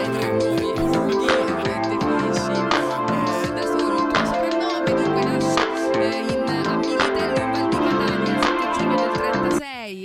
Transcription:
Already playing: A3 C4 E4 G4 C5
0.05 closed hi-hat, tambourine
0.22 A2, closed hi-hat
0.40 closed hi-hat, tambourine
0.58 muted slap bass stroke, kick, closed hi-hat, tambourine
0.76 G1, closed hi-hat, tambourine
0.94 A1, closed hi-hat
1.12 closed hi-hat, tambourine
1.29 clap, closed hi-hat, tambourine
1.48 E2, closed hi-hat, tambourine
1.65 A2, kick, closed hi-hat
1.83 closed hi-hat, tambourine
2.01 D2 A3 D4 E4 F4 C5, kick, closed hi-hat, tambourine
2.19 C2, closed hi-hat, tambourine
2.36 kick, closed hi-hat
2.54 A3 D4 E4 F4 C5, closed hi-hat, tambourine
2.72 clap, closed hi-hat, tambourine
2.91 closed hi-hat, tambourine
3.08 A1, closed hi-hat
3.27 closed hi-hat, tambourine
3.44 kick, closed hi-hat, tambourine
3.62 closed hi-hat, tambourine
3.79 closed hi-hat
3.98 muted slap bass stroke, closed hi-hat, tambourine
4.15 A1, clap, closed hi-hat, tambourine
4.34 closed hi-hat, tambourine
4.51 closed hi-hat
4.69 closed hi-hat, tambourine
4.86 A1 A3 C4 E4 G4 C5, kick, closed hi-hat, tambourine
5.05 G1, closed hi-hat, tambourine
5.22 closed hi-hat
5.39 A3 C4 E4 G4 C5, closed hi-hat, tambourine
5.58 clap, closed hi-hat, tambourine
5.77 closed hi-hat, tambourine
5.94 A2, closed hi-hat
6.12 closed hi-hat, tambourine
6.29 muted slap bass stroke, kick, closed hi-hat, tambourine
6.48 G1, closed hi-hat, tambourine
6.65 A1, closed hi-hat
6.84 closed hi-hat, tambourine
7.01 clap, closed hi-hat, tambourine
7.19 E2, closed hi-hat, tambourine
7.36 A2, kick, closed hi-hat
7.55 closed hi-hat, tambourine
7.72 D2 A3 D4 E4 F4 C5, kick, closed hi-hat, tambourine
7.90 C2, closed hi-hat, tambourine
8.08 kick, closed hi-hat
8.25 A3 D4 E4 F4 C5, closed hi-hat, tambourine
8.44 clap, closed hi-hat, tambourine
8.62 closed hi-hat, tambourine
8.79 A1, closed hi-hat
8.98 closed hi-hat, tambourine
9.15 kick, closed hi-hat, tambourine
9.33 C2, closed hi-hat, tambourine
9.51 D2, closed hi-hat

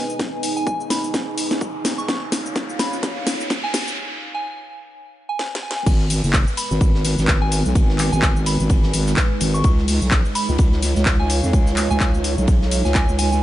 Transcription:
Already playing: B3 D#4 G#4 B4 D#5 G#5, riser
0.10 shaker
0.19 kick, snare, shaker
0.43 open hi-hat, shaker
0.57 G#5, shaker
0.67 G#5, kick, shaker
0.80 shaker
0.90 B5, snare, open hi-hat, shaker
1.04 shaker
1.14 kick, snare, shaker
1.38 open hi-hat, shaker
1.51 snare, shaker
1.61 kick, shaker
1.85 snare, open hi-hat, shaker
1.98 C#6, shaker
2.08 C#4 F4 C#6, kick, snare, shaker
2.26 C#5 F5
2.32 snare, open hi-hat, shaker
2.46 shaker
2.56 kick, snare, shaker
2.69 shaker
2.79 B5, snare, open hi-hat, shaker
2.93 shaker
3.03 kick, snare, shaker
3.27 snare, open hi-hat, shaker
3.40 shaker
3.50 kick, snare, shaker
3.64 G#5
3.74 snare, open hi-hat, shaker
3.88 shaker
4.34 G#5
5.29 G#5
5.39 G#5, snare
5.55 snare
5.63 G#5
5.71 snare
5.76 G#5
5.86 G#1 G#3 B3 D#4 B4, kick, crash, ride, shaker
6.00 B4, snare
6.10 open hi-hat, shaker
6.23 F#1, shaker
6.33 kick, snare, clap, ride, shaker
6.47 shaker
6.57 B5, open hi-hat, ride, shaker
6.71 G#1 G#5, shaker
6.81 G#1, kick, ride, shaker
6.95 snare
7.05 snare, open hi-hat, ride, shaker
7.18 G#1, snare, shaker
7.28 kick, snare, clap, ride, shaker
7.42 G#5
7.52 snare, open hi-hat, ride, shaker
7.65 B1, shaker
7.75 G#1, kick, ride, shaker
7.89 snare
7.98 clap, open hi-hat, ride, shaker
8.12 G#1 G#5, shaker
8.22 G#5, kick, snare, clap, ride, shaker
8.36 shaker
8.46 B5, open hi-hat, ride, shaker
8.60 G#1, shaker
8.69 kick, ride, shaker
8.83 snare
8.93 G#1, open hi-hat, ride, shaker
9.06 snare, shaker
9.17 kick, snare, clap, ride, shaker
9.41 G#1, open hi-hat, ride, shaker
9.54 C#6, shaker
9.64 C#2 D#4 F4 C#5 C#6, kick, ride, shaker
9.78 snare
9.88 open hi-hat, shaker
10.01 B1, shaker
10.11 kick, snare, clap, ride, shaker
10.25 shaker
10.35 C#5 B5, open hi-hat, ride, shaker
10.49 C#2, shaker
10.58 C#2, kick, ride, shaker
10.72 snare
10.76 F5
10.82 snare, open hi-hat, ride, shaker
10.96 C#2, snare, shaker
11.06 kick, snare, clap, ride, shaker
11.20 G#5
11.29 snare, open hi-hat, ride, shaker
11.43 F2, shaker
11.53 C#2, kick, ride, shaker
11.66 snare, shaker
11.76 clap, open hi-hat, ride, shaker
11.90 C#2 G#5, shaker
12.00 kick, snare, clap, ride, shaker
12.14 shaker
12.24 open hi-hat, ride, shaker
12.38 B1, shaker
12.48 kick, ride, shaker
12.62 snare
12.71 open hi-hat, ride, shaker
12.85 C#2 G#5, snare, shaker
12.95 G#5, kick, snare, clap, ride, shaker
13.09 C#2, shaker
13.19 G#5, open hi-hat, ride, shaker
13.32 G#5, shaker

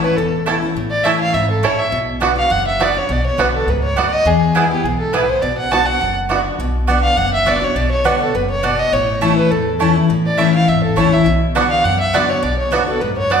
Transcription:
Already playing: A2
0.03 C#4 E4 B4
0.17 E1 E2 A4
0.46 E3 A3 C#4 E4 A4 C#5 A5
0.62 C#4 E4
0.75 A1 A2
0.90 D5
1.04 E3 A3 C#4 E4 A4 C#5 E5 A5
1.20 F5
1.34 G#1 G#2 E5
1.50 A4
1.63 A1 A2 A3 C#4 E4 A4 C#5 A5
1.79 E5
1.92 B1 B2
2.20 D3 B3 D4 F#4 D5 F#5
2.36 D4 F#4 F5
2.50 F#1 F#2 F#5
2.67 E5
2.79 D3 B3 D4 F#4 D5 F#5
2.94 D4 F#4 C#5
3.09 B1 B2 D5
3.26 C#5
3.37 B1 D3 B3 D4 F#4 B4 D5 F#5
3.55 A4
3.67 C#2 G#2 B4
3.84 C#5
3.96 D2 F#2 B3 F#4 D5 F#5
4.13 D#5
4.25 E2 G#4
4.55 E3 G#3 B3 E4 G#4 B4 G#5
4.70 B3 E4 G4
4.84 B1 G#2 G#4
4.99 A4
5.13 A2 B3 E4 G#4 B4 G#5
5.29 C5
5.42 B1 B2 D5
5.58 F#5
5.71 D3 B3 D4 F#4 D5 F#5 A5
5.86 D4 F#4 F#5
6.01 F#1 F#2
6.29 D3 B3 D4 F#4 D5 F#5
6.59 B1 B2
6.87 D3 B3 D4 F#4 D5 F#5
7.03 F5
7.17 F#1 F#2 F#5
7.34 E5
7.45 D3 B3 D4 F#4 D5 F#5
7.61 D4 F#4 C#5
7.75 B1 B2 D5
7.91 C#5
8.04 D3 B3 D4 F#4 B4 D5 F#5
8.20 D4 F#4 A4
8.35 F#1 F#2 B4
8.50 C#5
8.63 B2 B3 F#4 D5 F#5
8.79 D#5
8.92 A1 A2 C#5
9.21 E3 A3 C#4 E4 C#5 A5
9.38 B4
9.51 E2 A4
9.79 E3 A3 C#4 E4 C#5 A5
9.95 C#4 E4
10.09 A1 A2
10.26 D5
10.37 E3 A3 C#4 E4 C#5 E5 A5
10.54 C#4 E4 F5
10.68 G#1 E2 E5
10.83 A4
10.96 A1 E3 A3 C#4 E4 C#5 A5
11.12 C#4 E4 E5
11.26 B1 B2
11.55 D3 B3 D4 F#4 D5 F#5
11.70 F5
11.84 F#2 F#5
12.00 E5
12.13 D3 B3 D4 F#4 D5 F#5
12.29 D4 F#4 C#5
12.43 B1 B2 D5
12.59 C#5
12.71 D3 B3 D4 F#4 B4 D5 F#5
12.87 D4 F#4 A4
13.01 F#2 G#2 B4
13.18 C#5
13.30 F#2 B3 F#4 D5 F#5

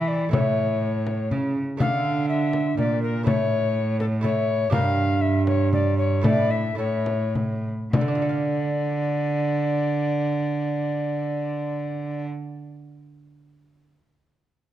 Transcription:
Already playing: E3 A#3 E4 G4
0.08 D5
0.29 A3 E4 A4 C#5
0.33 A2, frame drum
1.07 frame drum
1.31 C#3, frame drum
1.77 D3 A3 D4 A4 F5, frame drum
2.28 E5
2.53 frame drum
2.77 A#2 D5, frame drum
3.02 A#4
3.23 A2 A3 E4 A4 C#5, frame drum
3.28 A2
3.99 A4, frame drum
4.21 A3 E4 A4 C#5, frame drum
4.70 G2 D4 A#4 F5, frame drum
4.74 G2
5.21 E5
5.46 C#5, frame drum
5.72 D5, frame drum
5.98 C#5
6.21 A2 A3 E4 A4 D5, frame drum
6.51 E5
6.75 A2 A3 E4 A4 C#5
6.79 A2
7.06 frame drum
7.35 frame drum
7.93 D3 D5, frame drum
8.01 A3
8.08 D4
8.15 F4
8.22 A4
8.29 F5

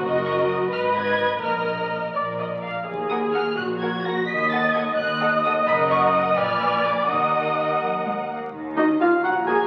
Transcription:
Already playing: F#4
0.01 F#1 F#2 A#4 D#5
0.25 C#6
0.48 D#6
0.71 G#1 G#2 B4 D#5 F6
0.96 G#6
1.42 A#1 A#2 A#4 D#5 F6
2.14 A#1 A#2 A#4 D5
2.39 D#5
2.62 F5
2.86 D#2 G#4
3.09 A#4 F#5 D#6
3.33 A#4 F#5 F6
3.57 A#1 A#2 F#4 F#6
3.81 A#4 F#5 G#6
4.04 A#4 F#5 A#6
4.27 D#2 D#5 B6
4.51 A4 F#5 A6
4.74 A4 F#5 G#6
4.97 D#2 D#5 F#6
5.21 A4 F#5
5.43 A4 F#5 D#6
5.67 F#1 F#2 A#4 F#5 B5
5.90 C#6
6.14 D#6
6.37 A#1 A#2 B4 D5 G#5 F6
6.86 D6
7.09 D#2 D#3 A#4 D#5 F#5 D#6
7.81 F#3
8.05 G#3
8.29 A#3
8.53 D#2 D#3
8.76 A#3 D#4 F#4 D#5
9.00 A#3 F4 F#4 F5
9.23 A#1 A#2 F#4 F#5 A#5
9.47 A#3 F#4 G#4 G#5

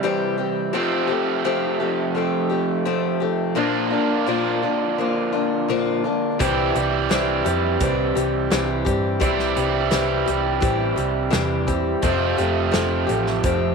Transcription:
Already playing: C3 E3 G3 C4 E4
0.03 C3 E3 G3 C4 G4
0.38 G3 C4 G4
0.73 F2 C3 F3 A3 C4 F4 G4
1.07 A3 C4 G4
1.44 F3 A3 C4 G4
1.80 A3 C4 G4
2.15 F3 A3 C4 G4
2.49 A3 C4 G4
2.85 F3 A3 C4 G4
3.20 A3 C4 G4
3.55 A#2 D3 F3 A#3 D4 F4
3.90 A#3 D4 F4
4.26 A#2 F3 A#3 D4 F4
4.63 A#3 D4 F4
4.98 F3 A#3 D4 F4
5.32 A#3 D4 F4
5.68 A#2 F3 A#3 D4 F4
6.04 A#3 D4 F4
6.39 C2 C3 E3 G3 C4 E4 G4, kick, closed hi-hat
6.75 C2 G3 C4 G4, closed hi-hat
7.09 C2 C3 E3 G3 C4 G4, snare, closed hi-hat
7.45 F2 G3 C4 G4, closed hi-hat
7.80 C2 E3 G3 C4 G4, kick, closed hi-hat
8.15 C2 G3 C4 G4, closed hi-hat
8.50 C2 C3 E3 G3 C4 G4, snare, closed hi-hat
8.85 G2 G3 C4 G4, kick, closed hi-hat
9.20 C2 C3 E3 G3 C4 G4, kick, closed hi-hat
9.24 E4
9.39 snare
9.56 C2 G3 C4 G4, closed hi-hat
9.91 C2 C3 E3 G3 C4 G4, snare, closed hi-hat
10.26 C2 G3 C4 G4, closed hi-hat
10.61 A1 E3 G3 C4 G4, kick, closed hi-hat
10.96 C2 G3 C4 G4, closed hi-hat
11.30 E2 C3 E3 G3 C4 G4, snare, closed hi-hat
11.67 G3 C4 G4, kick, closed hi-hat
12.02 F1 F2 C3 F3 A3 C4 F4 G4, kick, closed hi-hat
12.37 F1 A3 C4 G4, closed hi-hat
12.71 F1 F3 A3 C4 G4, snare, closed hi-hat
13.07 A1 A3 C4 G4, closed hi-hat
13.27 snare
13.43 F1 F3 A3 C4 G4, kick, closed hi-hat

